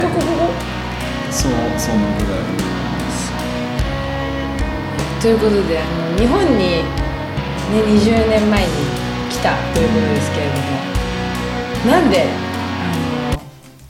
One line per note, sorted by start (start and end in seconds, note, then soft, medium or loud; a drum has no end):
0.00 0.18 B2 medium
0.00 0.19 D#3 loud
0.00 0.19 F#3 medium
0.00 0.20 B3 loud
0.00 1.71 B3 medium
0.00 0.19 D#4 medium
0.00 0.23 E4 loud
0.00 0.19 F#4 medium
0.00 3.75 F#4 medium
0.00 0.21 A#4 medium
0.00 3.76 D#5 medium
0.00 1.38 F#5 medium
0.19 1.16 B1 medium
0.19 0.58 B2 medium
0.19 0.58 D#3 loud
0.19 0.58 F#3 medium
0.19 1.00 A#3 medium
0.19 0.59 B3 loud
0.19 0.59 D#4 loud
0.19 1.78 F#4 medium
0.19 1.00 B5 medium
0.19 snare loud
0.19 ride loud
0.59 0.98 B2 medium
0.59 0.99 D#3 medium
0.59 0.99 F#3 medium
0.59 1.01 B3 medium
0.59 1.00 D#4 medium
0.59 ride medium
1.00 1.38 B2 medium
1.00 1.38 D#3 medium
1.00 1.39 F#3 medium
1.00 1.40 B3 loud
1.00 1.42 C#4 loud
1.00 1.39 D#4 medium
1.00 1.40 D#5 medium
1.00 ride medium
1.39 2.36 B1 medium
1.39 2.58 B2 medium
1.39 2.58 D#3 medium
1.39 2.58 F#3 medium
1.39 2.60 B3 loud
1.39 2.59 D#4 loud
1.39 2.21 D#4 loud
1.39 8.53 G#5 medium
1.39 kick loud
1.39 ride medium
1.79 2.59 F#4 medium
1.79 2.60 A#4 medium
1.79 ride medium
2.20 2.63 E4 loud
2.20 kick medium
2.20 ride medium
2.59 3.56 B1 medium
2.59 2.98 B2 medium
2.59 2.98 D#3 loud
2.59 2.98 F#3 loud
2.59 3.44 A#3 medium
2.59 2.99 B3 loud
2.59 2.99 D#4 loud
2.59 3.80 F#4 medium
2.59 3.39 B5 medium
2.59 snare loud
2.59 ride medium
2.99 3.38 B2 medium
2.99 3.38 D#3 medium
2.99 3.38 F#3 medium
2.99 3.39 B3 medium
2.99 3.39 D#4 medium
2.99 ride medium
3.39 3.77 B2 loud
3.39 3.77 D#3 medium
3.39 3.77 F#3 loud
3.39 3.80 B3 medium
3.39 3.80 B3 loud
3.39 3.78 D#4 loud
3.39 3.79 D#5 medium
3.39 ride medium
3.79 4.75 C#2 loud
3.79 4.97 C#3 loud
3.79 8.53 E3 medium
3.79 4.97 G#3 loud
3.79 4.99 C#4 loud
3.79 4.62 C#4 loud
3.79 4.98 E4 loud
3.79 8.53 C#5 medium
3.79 kick loud
4.19 4.99 E4 medium
4.19 4.99 A#4 medium
4.59 5.38 B3 medium
4.59 5.02 D#4 loud
4.59 kick medium
4.98 5.94 C#2 loud
4.98 5.37 C#3 loud
4.98 5.37 G#3 loud
4.98 5.82 G#3 medium
4.98 5.39 C#4 loud
4.98 5.38 E4 loud
4.98 5.78 B4 medium
4.98 snare loud
5.39 5.78 C#3 medium
5.39 5.78 G#3 medium
5.39 7.38 B3 medium
5.39 5.79 C#4 medium
5.39 5.78 E4 loud
5.78 6.17 C#3 medium
5.78 6.18 G#3 medium
5.78 6.22 B3 medium
5.78 6.18 C#4 medium
5.78 6.18 E4 loud
5.78 6.18 D#5 medium
6.18 7.14 C#2 medium
6.18 7.35 C#3 medium
6.18 7.36 G#3 loud
6.18 7.36 C#4 loud
6.18 7.00 C#4 loud
6.18 7.36 E4 loud
6.18 kick loud
6.57 7.37 A#4 medium
6.98 7.37 D#4 medium
6.98 kick medium
7.37 8.33 C#2 loud
7.37 7.75 C#3 loud
7.37 8.13 F#3 medium
7.37 7.75 G#3 loud
7.37 7.75 C#4 loud
7.37 7.76 E4 loud
7.37 8.17 B4 medium
7.37 high tom medium
7.57 snare medium
7.76 8.16 C#3 medium
7.76 8.16 G#3 medium
7.76 8.16 C#4 medium
7.76 8.17 E4 loud
7.97 mid tom medium
8.17 8.54 C#3 medium
8.17 8.55 G#3 medium
8.17 8.58 A#3 medium
8.17 8.55 C#4 loud
8.17 8.55 E4 loud
8.17 8.57 D#5 medium
8.17 floor tom medium
8.37 snare loud
8.56 9.21 B1 loud
8.56 9.40 B2 loud
8.56 9.35 F#3 loud
8.56 9.38 B3 loud
8.56 8.99 B3 loud
8.56 8.98 C#4 medium
8.56 13.36 F#4 medium
8.56 8.97 F#4 medium
8.56 9.36 B4 loud
8.56 13.36 C#5 medium
8.56 13.29 F#5 medium
8.56 kick loud
8.56 crash loud
8.96 9.35 F#3 medium
8.96 9.36 B3 medium
8.96 9.37 C#4 medium
8.96 9.38 F#4 medium
8.96 ride medium
9.35 9.76 B1 medium
9.35 9.76 B2 medium
9.35 10.15 F#3 medium
9.35 9.77 B3 medium
9.35 9.77 C#4 loud
9.35 9.77 C#4 medium
9.35 9.76 F#4 medium
9.35 ride medium
9.75 10.72 F#2 medium
9.75 10.12 B2 medium
9.75 10.14 F#3 medium
9.75 12.14 F#3 medium
9.75 10.15 B3 medium
9.75 10.17 C#4 medium
9.75 10.57 D#4 loud
9.75 10.17 F#4 medium
9.75 10.15 A#4 medium
9.75 kick medium
9.75 snare loud
9.75 ride loud
10.13 10.92 B2 medium
10.13 10.95 F#3 medium
10.13 10.57 B3 medium
10.13 10.56 C#4 medium
10.13 10.93 B4 medium
10.13 ride medium
10.18 10.56 F#4 medium
10.55 10.95 B3 medium
10.55 10.97 C#4 loud
10.55 10.96 C#4 medium
10.55 10.97 F#4 medium
10.55 ride medium
10.94 11.59 B1 loud
10.94 11.74 B2 loud
10.94 11.74 F#3 medium
10.94 11.76 B3 loud
10.94 11.35 B3 medium
10.94 11.35 C#4 loud
10.94 11.33 F#4 loud
10.94 11.74 B4 loud
10.94 kick loud
10.94 ride loud
11.34 11.73 F#3 medium
11.34 11.73 B3 medium
11.34 11.75 C#4 medium
11.34 11.76 F#4 medium
11.34 ride medium
11.72 12.13 B1 medium
11.72 12.14 B2 medium
11.72 12.51 F#3 medium
11.72 12.13 A#3 loud
11.72 12.14 B3 medium
11.72 12.12 C#4 medium
11.72 12.12 F#4 medium
11.72 ride medium
12.13 13.09 F#2 medium
12.13 12.50 B2 medium
12.13 13.33 F#3 medium
12.13 12.51 F#3 medium
12.13 12.95 A#3 loud
12.13 12.52 B3 medium
12.13 12.52 C#4 medium
12.13 12.52 F#4 medium
12.13 12.53 A#4 medium
12.13 snare loud
12.13 ride loud
12.51 13.29 B2 medium
12.51 13.29 F#3 medium
12.51 12.92 B3 medium
12.51 12.91 C#4 medium
12.51 12.90 F#4 medium
12.51 13.32 B5 medium
12.51 ride medium
12.91 13.30 B3 medium
12.91 13.34 B3 loud
12.91 13.30 C#4 medium
12.91 13.29 F#4 medium
12.91 ride medium
13.30 13.36 B1 loud
13.30 13.36 B2 medium
13.30 13.36 F#3 medium
13.30 13.36 A#3 loud
13.30 13.36 C#4 loud
13.30 13.36 F#4 loud
13.30 13.36 C#5 loud
13.30 13.36 A#5 medium
13.30 kick loud
13.30 ride loud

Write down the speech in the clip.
4カ国語？そうそのぐらいねはい。ということであの日本に、ね、20年前に 来たということですけれども、なんであの